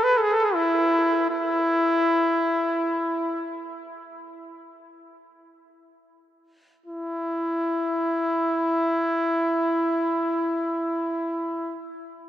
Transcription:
0, 0, Header, 1, 2, 480
1, 0, Start_track
1, 0, Key_signature, 4, "major"
1, 0, Tempo, 500000
1, 11796, End_track
2, 0, Start_track
2, 0, Title_t, "Trumpet"
2, 0, Program_c, 0, 56
2, 33, Note_on_c, 0, 71, 73
2, 168, Note_on_c, 0, 69, 58
2, 183, Note_off_c, 0, 71, 0
2, 191, Note_on_c, 0, 68, 79
2, 205, Note_off_c, 0, 69, 0
2, 301, Note_on_c, 0, 69, 79
2, 315, Note_off_c, 0, 68, 0
2, 403, Note_on_c, 0, 68, 71
2, 417, Note_off_c, 0, 69, 0
2, 524, Note_on_c, 0, 64, 75
2, 539, Note_off_c, 0, 68, 0
2, 1248, Note_off_c, 0, 64, 0
2, 1253, Note_on_c, 0, 64, 69
2, 3554, Note_off_c, 0, 64, 0
2, 6585, Note_on_c, 0, 64, 58
2, 11293, Note_off_c, 0, 64, 0
2, 11796, End_track
0, 0, End_of_file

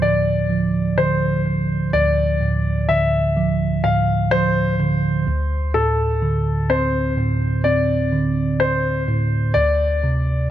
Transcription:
0, 0, Header, 1, 3, 480
1, 0, Start_track
1, 0, Key_signature, -1, "minor"
1, 0, Tempo, 952381
1, 975, Time_signature, 4, 2, 24, 8
1, 5294, End_track
2, 0, Start_track
2, 0, Title_t, "Grand piano"
2, 0, Program_c, 0, 0
2, 11, Note_on_c, 0, 74, 65
2, 472, Note_off_c, 0, 74, 0
2, 492, Note_on_c, 0, 72, 62
2, 953, Note_off_c, 0, 72, 0
2, 974, Note_on_c, 0, 74, 71
2, 1454, Note_on_c, 0, 76, 65
2, 1469, Note_off_c, 0, 74, 0
2, 1914, Note_off_c, 0, 76, 0
2, 1934, Note_on_c, 0, 77, 62
2, 2174, Note_on_c, 0, 72, 80
2, 2182, Note_off_c, 0, 77, 0
2, 2874, Note_off_c, 0, 72, 0
2, 2894, Note_on_c, 0, 69, 71
2, 3375, Note_on_c, 0, 72, 62
2, 3389, Note_off_c, 0, 69, 0
2, 3835, Note_off_c, 0, 72, 0
2, 3851, Note_on_c, 0, 74, 65
2, 4334, Note_on_c, 0, 72, 64
2, 4347, Note_off_c, 0, 74, 0
2, 4794, Note_off_c, 0, 72, 0
2, 4808, Note_on_c, 0, 74, 76
2, 5271, Note_off_c, 0, 74, 0
2, 5294, End_track
3, 0, Start_track
3, 0, Title_t, "Tine electric piano"
3, 0, Program_c, 1, 4
3, 0, Control_c, 1, 64, 127
3, 0, Note_on_c, 1, 38, 55
3, 0, Note_on_c, 1, 45, 39
3, 0, Note_on_c, 1, 50, 41
3, 0, Note_on_c, 1, 53, 46
3, 13, Note_off_c, 1, 45, 0
3, 13, Note_on_c, 1, 45, 35
3, 246, Note_off_c, 1, 53, 0
3, 252, Note_on_c, 1, 53, 38
3, 474, Note_off_c, 1, 50, 0
3, 493, Note_on_c, 1, 50, 40
3, 954, Note_off_c, 1, 38, 0
3, 954, Note_off_c, 1, 45, 0
3, 974, Note_on_c, 1, 38, 52
3, 1193, Note_off_c, 1, 53, 0
3, 1215, Note_on_c, 1, 45, 37
3, 1434, Note_off_c, 1, 50, 0
3, 1459, Note_on_c, 1, 50, 38
3, 1697, Note_on_c, 1, 53, 43
3, 1931, Note_off_c, 1, 45, 0
3, 1937, Note_on_c, 1, 45, 41
3, 2174, Note_off_c, 1, 53, 0
3, 2180, Note_on_c, 1, 53, 40
3, 2396, Note_off_c, 1, 50, 0
3, 2417, Note_on_c, 1, 50, 37
3, 2634, Note_off_c, 1, 38, 0
3, 2636, Note_off_c, 1, 45, 0
3, 2643, Note_off_c, 1, 53, 0
3, 2649, Note_off_c, 1, 50, 0
3, 2655, Note_on_c, 1, 38, 57
3, 2662, Control_c, 1, 64, 0
3, 2763, Control_c, 1, 64, 127
3, 2895, Note_on_c, 1, 45, 46
3, 3136, Note_on_c, 1, 50, 41
3, 3374, Note_on_c, 1, 60, 41
3, 3608, Note_off_c, 1, 45, 0
3, 3614, Note_on_c, 1, 45, 42
3, 3850, Note_off_c, 1, 60, 0
3, 3856, Note_on_c, 1, 60, 37
3, 4075, Note_off_c, 1, 50, 0
3, 4096, Note_on_c, 1, 50, 38
3, 4554, Note_off_c, 1, 45, 0
3, 4555, Note_off_c, 1, 38, 0
3, 4575, Note_on_c, 1, 45, 53
3, 4795, Note_off_c, 1, 50, 0
3, 4795, Note_off_c, 1, 60, 0
3, 4807, Note_off_c, 1, 45, 0
3, 4815, Note_on_c, 1, 38, 52
3, 4821, Control_c, 1, 64, 0
3, 4913, Control_c, 1, 64, 127
3, 5057, Note_on_c, 1, 48, 45
3, 5294, Note_off_c, 1, 38, 0
3, 5294, Note_off_c, 1, 48, 0
3, 5294, End_track
0, 0, End_of_file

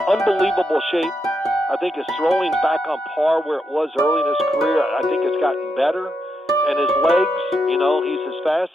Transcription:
0, 0, Header, 1, 2, 480
1, 0, Start_track
1, 0, Tempo, 419287
1, 1422, Time_signature, 3, 2, 24, 8
1, 9707, End_track
2, 0, Start_track
2, 0, Title_t, "Santur"
2, 0, Program_c, 0, 15
2, 0, Note_on_c, 0, 74, 71
2, 0, Note_on_c, 0, 76, 75
2, 0, Note_on_c, 0, 78, 85
2, 0, Note_on_c, 0, 83, 98
2, 224, Note_on_c, 0, 79, 82
2, 292, Note_off_c, 0, 78, 0
2, 449, Note_on_c, 0, 78, 81
2, 517, Note_off_c, 0, 79, 0
2, 1171, Note_off_c, 0, 83, 0
2, 1176, Note_on_c, 0, 83, 92
2, 1422, Note_on_c, 0, 79, 84
2, 1491, Note_off_c, 0, 78, 0
2, 1664, Note_on_c, 0, 78, 63
2, 1733, Note_off_c, 0, 79, 0
2, 2084, Note_off_c, 0, 74, 0
2, 2382, Note_off_c, 0, 83, 0
2, 2386, Note_on_c, 0, 83, 97
2, 2400, Note_off_c, 0, 76, 0
2, 2643, Note_on_c, 0, 79, 81
2, 2712, Note_off_c, 0, 78, 0
2, 2889, Note_on_c, 0, 78, 76
2, 2958, Note_off_c, 0, 79, 0
2, 4460, Note_off_c, 0, 83, 0
2, 4561, Note_on_c, 0, 74, 98
2, 5034, Note_on_c, 0, 73, 89
2, 5103, Note_off_c, 0, 74, 0
2, 5185, Note_off_c, 0, 73, 0
2, 5189, Note_on_c, 0, 73, 63
2, 5276, Note_on_c, 0, 71, 93
2, 5354, Note_off_c, 0, 78, 0
2, 5758, Note_on_c, 0, 66, 75
2, 7428, Note_on_c, 0, 74, 101
2, 7497, Note_off_c, 0, 73, 0
2, 7885, Note_on_c, 0, 73, 89
2, 7953, Note_off_c, 0, 74, 0
2, 8053, Note_off_c, 0, 73, 0
2, 8058, Note_on_c, 0, 73, 66
2, 8114, Note_off_c, 0, 71, 0
2, 8119, Note_on_c, 0, 71, 96
2, 8606, Note_off_c, 0, 66, 0
2, 8611, Note_on_c, 0, 66, 77
2, 9707, Note_off_c, 0, 66, 0
2, 9707, Note_off_c, 0, 71, 0
2, 9707, Note_off_c, 0, 73, 0
2, 9707, End_track
0, 0, End_of_file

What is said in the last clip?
unbelievable shape. I think his throwing's back on par where it was early in his career. I think it's gotten better, and his legs, you know, he's as fast